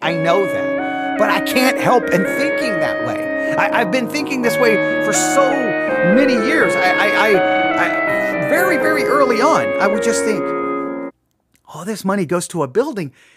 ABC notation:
X:1
M:3/4
L:1/8
Q:1/4=82
K:F#m
V:1 name="Clarinet"
c2 f ^d (3c =c ^A | c ^d4 z | [K:Bbm] d2 g e (3c _c =A | d2 g _f (3e =d c |
A2 d B A z |]
V:2 name="Grand piano"
(3F,, ^D C, (3D C D (3^A, D C | (3C,, ^D G,, (3D C D (3G,,, ^A, [DF] | [K:Bbm] (3E,, E B,, (3E B, E (3=D,, F, =E | (3D,, E A,, (3E _F, E (3C,, E, [E=G] |
(3B,,, D F,, (3D B, D (3F, D B, |]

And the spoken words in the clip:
I know that. But I can't help in thinking that way. I, have been thinking this way for so many years. I, I, I, I, very, very early on, I would just think, all this money goes to a building